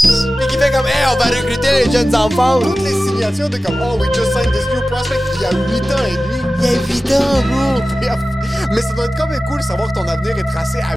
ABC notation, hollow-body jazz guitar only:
X:1
M:4/4
L:1/8
Q:"Swing" 1/4=131
K:C
V:1 name="Hollow-body jazz guitar"
[G,B,E] z4 [G,B,E]3 | [D,A,CF] z2 [G,B,FA] z4 | [G,E]3 z4 z | [G,E]3 z4 z |
[G,B,E]8- | [G,B,E]8 |]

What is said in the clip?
Puis qui fait comme, hey, on va recruter les jeunes enfants. Toutes les signatures de comme, oh, we just signed this new prospect, il y a huit ans et demi. Il y a 8 ans, bro. Mais ça doit être quand même cool de savoir que ton avenir est tracé à